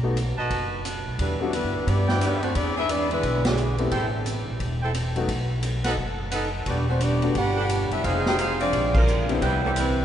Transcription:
Already playing: B1
0.03 A3 B3 D#4 F#4
0.17 hi-hat pedal, ride
0.37 A#1 F#4 B4 D#5 A5
0.50 F#1, kick, ride
0.85 hi-hat pedal, ride
1.06 B1
1.19 E2 D3 G3 B3 D4 E4 B4, kick, ride
1.40 F#3 G3 A3 B3 D4 E4 F#4 A4
1.52 D3 G3 B3 D4 E4 B4, hi-hat pedal, ride
1.64 G2
1.76 D2
1.86 G2 G3 B3 D4 E4 G4 D5, kick, ride
2.08 E4 B4 D5 G5, snare
2.21 hi-hat pedal, ride
2.42 A3 C4 D4 F#4 C5, ride
2.55 E2 G#3 B3 D4 E4 G#4 D5, kick, ride
2.76 G#3 B3 D4 E4 G#4 B4 E5
2.89 G#3 B3 D4 E4 G#4 D5, hi-hat pedal, ride
3.10 D3 G#3 B3 D4 E4 B4, ride
3.23 B1, kick, ride
3.45 B2 D3 E3 G#3 B3 D4 G#4, snare, ride
3.57 hi-hat pedal
3.78 A3 B3 C4 E4 G4, ride
3.91 A1 E4 A4 C5 G5, kick, ride
4.26 hi-hat pedal, ride
4.48 A#1
4.60 E1, kick, ride
4.82 E4 A4 C5 G5
4.94 hi-hat pedal, ride
5.16 F#3 A3 B3 D#4 F#4, ride
5.28 B1, kick, ride
5.63 hi-hat pedal, ride
5.84 D#4 A4 B4 F#5, snare, ride
5.97 F#1, kick
6.31 D#4 A4 B4 F#5, hi-hat pedal, ride
6.66 E1 G3 B3 D4 F#4 G4 D5, kick, ride
6.88 A3 C4 D4 F#4 C5
7.00 G3 B3 D4 F#4 G4 D5, hi-hat pedal, ride
7.22 G3 A3 B3 D4 F#4, ride
7.35 G1 B3 D4 G4 B4 F#5, kick, ride
7.57 D4 G4 A4 F#5
7.69 hi-hat pedal, ride
7.91 F#1 G3 B3 D4 E4 G4 B4 E5, ride
8.04 F1 G#3 C4 D#4 F4 G#4 C5 F5, kick, ride
8.26 D#4 G4 G#4 C5 G5, snare
8.38 G#3 C4 D#4 F4 G#4 C5 F5, hi-hat pedal, ride
8.60 F3 G#3 C4 D4 F4 G#4 D5, ride
8.73 A#1, kick, ride
8.94 D3 F3 G#3 A#3 D4 F4 A#4 C5 F5, kick, crash
9.07 hi-hat pedal
9.29 D3 G3 B3 C4 E4, ride
9.42 C2 E3 G3 B3 C4 E4 B4 C5 G5, kick, ride
9.63 F#3 A3 B3 D4 A4
9.76 E3 G3 C4 E4 B4, hi-hat pedal, ride

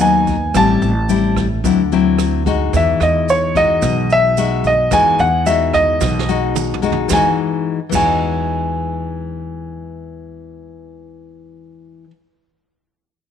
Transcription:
Already playing: D#2 D#3
0.00 F#3 B3 D#4 G#5, closed hi-hat, shaker
0.27 kick, closed hi-hat, shaker
0.54 A1 A2 G3 C4 E4 A5, kick, cross-stick, closed hi-hat, shaker
0.82 A1, closed hi-hat, shaker
1.09 G3 C4 E4, closed hi-hat, shaker
1.36 kick, cross-stick, closed hi-hat, shaker
1.64 D2 D3 F#3 C4 E4, kick, closed hi-hat, shaker
1.92 F#3 C4 E4, closed hi-hat, shaker
2.19 cross-stick, closed hi-hat, shaker
2.46 G#3 D#4 F#4, kick, closed hi-hat, shaker
2.73 E2 E3 E5, kick, closed hi-hat, shaker
3.00 E2 D#5, cross-stick, closed hi-hat, shaker
3.28 C#5, closed hi-hat, shaker
3.55 G#3 D#4 F#4 D#5, kick, closed hi-hat, shaker
3.82 B1 B2, kick, cross-stick, closed hi-hat, shaker
4.10 E5, closed hi-hat, shaker
4.37 G#3 D#4 F#4, closed hi-hat, shaker
4.64 D#5, kick, closed hi-hat, shaker
4.91 E2 E3 G#3 D#4 F#4 G#5, kick, cross-stick, shaker
5.19 E2 F#5, closed hi-hat, shaker
5.46 G#3 D#4 F#4 E5, closed hi-hat, shaker
5.74 D#5, kick, cross-stick, shaker
6.01 B1 B2, kick, snare, shaker
6.19 snare
6.29 G#3 D#4 F#4, shaker
6.56 mid tom, shaker
6.74 mid tom
6.82 G#3 D#4 F#4, shaker
6.92 floor tom
7.08 E2 E3 G#3, kick, snare, shaker
7.12 D#4 F#4 G#5
7.89 E2 E3 G#3, kick, crash, shaker
7.94 D#4 F#4 G#5

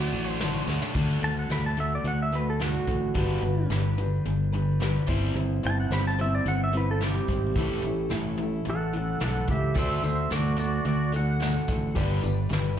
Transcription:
Already playing: D3 F#3 A3 D4 F#4 A4 D5
0.12 A1 D4 F#4 D5, ride, tambourine
0.30 C5
0.39 D3 A3 D4 F#4 D5, snare, ride, tambourine
0.54 tambourine
0.67 D2 F#4 D5, snare, tambourine
0.71 D4
0.81 snare, tambourine
0.94 D2 D3 A3 D4 F#4 A4, kick, crash
1.22 D2 D3 A3 D4 F#4 A4 A5, closed hi-hat
1.39 F#5
1.49 D2 D3 A3 D4 F#4 A4 B5, snare, closed hi-hat
1.66 A5
1.76 D3 A3 D4 F#4 A4 E5, closed hi-hat
1.95 D5
2.04 D2 D3 A3 F#5, closed hi-hat
2.22 E5
2.31 D3 A3 D4 F#4 A4, closed hi-hat
2.35 B4
2.50 A4
2.59 D3 A3 D4 F#4 A4, snare, closed hi-hat
2.87 A1 D3 A3, kick, closed hi-hat
3.14 G1 G2 D3 G3 D4 G4 B4, kick, closed hi-hat
3.42 G1 G2 D3 D4 G4 B4, closed hi-hat
3.70 G1 G2 D3 G3 D4 G4 B4, snare, closed hi-hat
3.98 G2 D3 D4 G4 B4, closed hi-hat
4.25 G1 G2 D3, closed hi-hat
4.52 G2 D3 D4 G4 B4, closed hi-hat
4.81 G2 D3 G3 D4 G4 B4, snare, closed hi-hat
5.07 G1 G3 C4 E4 C5, kick, closed hi-hat
5.35 G1 G3 C4, closed hi-hat
5.63 G1 G3 C4 E4 C5 A5, closed hi-hat
5.80 F#5
5.90 G1 G3 C4 E4 C5 B5, snare, closed hi-hat
6.07 A5
6.19 G3 C4 E4 C5 E5, closed hi-hat
6.35 D5
6.45 G1 G3 C4 F#5, closed hi-hat
6.64 E5
6.73 G3 C4 E4 C5, closed hi-hat
6.77 B4
6.91 A4
7.00 G3 C4 E4, snare, closed hi-hat
7.05 G4 C5
7.28 G#1 G3 C4, kick, closed hi-hat
7.56 A1 A2 E3 A3 C#4 E4 A4, kick, closed hi-hat
7.83 A1 A2 E3 C#4 E4 A4, closed hi-hat
7.87 A3
8.10 A1 A2 E3 A3 C#4, snare, closed hi-hat
8.14 E4 A4
8.37 A2 E3 E4 A4, closed hi-hat
8.42 A3 C#4
8.65 A1 A2 E3, closed hi-hat
8.70 A4 F#5
8.93 A2 E3 C#4 E4 A4, closed hi-hat
8.97 A3 F#5
9.20 B1 A2 E3 A3 C#4 E4, snare, closed hi-hat
9.24 A4 F#5
9.48 C#2 A2 E3 G4 E5, kick, closed hi-hat
9.75 D2 D3 A3 D4 F#4 A4 C5 D5, kick, closed hi-hat, tambourine
9.79 E5
10.03 D2 D3 A3 D4 F#4 A4 C5 E5, closed hi-hat, tambourine
10.30 D2 D3 A3 D4 F#4 A4 D5, snare, closed hi-hat, tambourine
10.57 D3 A3 F#4 A4 D5, closed hi-hat, tambourine
10.61 D4 F#4
10.85 D2 D3 A3 F#4 D5, closed hi-hat, tambourine
11.12 D3 A3 F#4 A4 D5 F#5, closed hi-hat, tambourine
11.17 D4
11.40 D3 A3 D4 F#4 A4, snare, closed hi-hat, tambourine
11.68 A1 D3 A3, kick, closed hi-hat, tambourine
11.95 G1 G2 D3 G3 D4 G4 B4 D5, kick, closed hi-hat, tambourine
12.22 G1 G2 D3 D4 G4 B4, closed hi-hat, tambourine
12.50 G1 G2 D3 G3 D4 G4 B4, snare, closed hi-hat, tambourine
12.77 B4

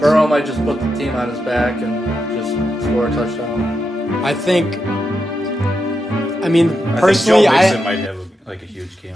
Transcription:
0.06 D2 A3 D4 F4 D5
0.56 D2 F3
0.81 D2 A3
1.07 D2 D3
1.57 D2 A3
2.07 D2 A3
2.58 D2 F3
2.83 D2 A3
3.08 D2 D3
3.59 D2 A3
4.08 G2 B3 G4
4.59 G2 G3
4.85 G2 B3
5.10 G2 D3
5.60 G2 B3
6.10 A2 A3 C#4 E5
6.61 A2 A3
6.85 A2 C#4
7.11 A2 G3
7.61 A2 C#4 E5

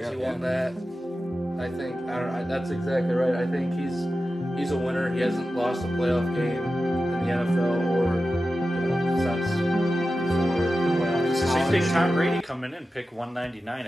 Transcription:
0.20 F2 F3
0.48 G#2
0.68 G4
0.76 G#3 C4
1.04 C4
1.32 F2
1.50 G5
1.60 F2
1.88 D#3
2.16 C3
2.44 F2
2.72 G#2
3.00 F3
3.28 C4
3.56 F2
3.84 F2
4.13 F3
4.41 C3
4.69 F2
4.96 G#2
5.24 G#3
5.52 C4
5.81 F2
6.09 F2
6.37 D#3
6.65 C3
6.93 F2
7.21 G#2
7.49 F3
7.77 C4
8.05 F2
8.33 F2
8.62 F3
8.89 C3
9.18 F2
9.46 G#2
9.74 G#3
10.02 C4
10.30 F2
10.58 F2
10.86 D#3
11.14 C3
11.42 F2
11.70 G#2
11.98 F3
12.26 C4

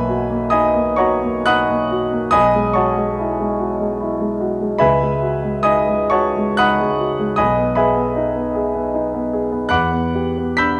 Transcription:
Already playing: B1 A#3 B4 E5 G#5 B5
0.08 F#4
0.30 A#3
0.50 D#4 D#5 G#5 B5 D#6
0.74 A#3
0.96 F#4 C#5 F#5 A#5 C#6
1.24 A#3
1.46 D#4 F#5 B5 D#6 F#6
1.69 A#3
1.91 F#4
2.12 A#3
2.31 B1 D#5 G#5 B5 D#6
2.54 G#3
2.73 F#4 C#5 F#5 A5 C#6
2.97 G#3
3.18 E4
3.39 G#3
3.59 F#4
3.80 G#3
4.01 E4
4.20 G#3
4.40 F#4
4.61 G#3
4.78 C#2 B4 E5 G#5 B5
5.01 G#3
5.22 F#4
5.43 G#3
5.63 D#4 D#5 G#5 B5 D#6
5.89 G#3
6.10 F#4 C#5 F#5 A5 C#6
6.36 G#3
6.57 D#4 F#5 B5 D#6 F#6
6.80 G#3
6.99 F#4
7.19 G#3
7.36 B1 D#5 G#5 B5 D#6
7.57 B3
7.75 G#4 B4 E5 G#5 B5
7.96 B3
8.16 D#4
8.36 B3
8.55 G#4
8.74 B3
8.94 D#4
9.14 B3
9.33 G#4
9.52 B3
9.69 E2 F#5 B5 D6 F#6
9.92 B3
10.15 G4
10.38 B3
10.57 D4 B5 E6 G6 B6

